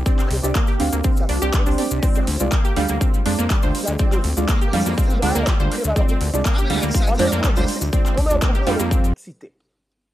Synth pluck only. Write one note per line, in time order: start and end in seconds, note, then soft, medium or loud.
0.06 0.18 C4 medium
0.19 0.30 C4 medium
0.55 0.60 A#3 loud
0.68 0.72 G4 medium
0.93 1.00 A#3 medium
1.04 1.16 C4 medium
1.29 1.41 D4 medium
1.42 1.49 G4 loud
1.54 1.62 D4 medium
1.66 1.74 D4 medium
2.03 2.14 C4 medium
2.16 2.26 C4 medium
2.52 2.57 A#3 loud
2.65 2.69 G4 medium
2.76 2.81 G3 loud
2.89 2.97 A#3 medium
3.01 3.13 C4 medium
3.26 3.38 D4 medium
3.38 3.43 A#3 loud
3.50 3.55 G3 loud
3.63 3.70 C5 medium
3.99 4.11 C4 medium
4.12 4.23 C4 medium
4.49 4.53 A#3 loud
4.62 4.66 G4 medium
4.73 4.78 G3 loud
4.86 4.93 A#3 medium
4.98 5.10 C4 medium
5.22 5.34 D4 medium
5.35 5.40 A#3 loud
5.47 5.52 G3 loud
5.60 5.67 C5 medium
5.96 6.08 C4 medium
6.09 6.20 C4 medium
6.45 6.50 A#3 loud
6.58 6.63 G4 medium
6.70 6.75 G3 loud
6.83 6.90 A#3 medium
6.95 7.07 C4 medium
7.19 7.31 D4 medium
7.32 7.36 A#3 loud
7.44 7.49 G3 loud
7.57 7.64 C5 medium
7.93 8.05 C4 medium
8.06 8.17 C4 medium
8.42 8.47 A#3 loud
8.55 8.59 G4 medium
8.67 8.71 G3 loud
8.80 8.87 A#3 medium
8.91 9.03 C4 medium